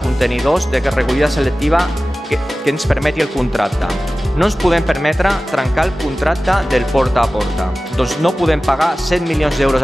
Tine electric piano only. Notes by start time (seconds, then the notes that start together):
0.02 A3 C#4 G#4 B4
0.91 A3 C#4 G#4 E5
1.00 A3 C#4 G#4 C#5
1.08 A3 C#4 G#4 C#5
1.42 A3 C#4 B4 G#5
2.31 A3 C#4 G#4 E5
2.40 A3 C#4 G#4 C#5
2.49 A3 C#4 G#4 C#5
2.83 G3 E4 F4 A4
3.71 G3 E4 F4 D5
3.80 G3 E4 F4 C5
3.89 G3 E4 F4 C5
4.23 G3 F4 A4
5.47 G3 E4 F4 D5
5.63 G3 B3 F#4 A4
6.52 G3 B3 F#4 D5
6.61 G3 B3 F#4 B4
6.70 G3 B3 F#4 B4
7.04 G3 B3 A4 F#5
7.92 G3 B3 F#4 D5
8.01 G3 B3 F#4 B4
8.10 G3 B3 F#4 B4
8.44 F#3 D#4 E4 G#4
9.32 F#3 D#4 E4 C#5
9.42 F#3 D#4 E4 B4
9.50 F#3 D#4 E4 B4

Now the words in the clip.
contenidors de recollida selectiva que, que ens permeti el contracte no ens podem permetre trencar el contracte del porta a porta. Doncs no podem pagar 100 milions d'euros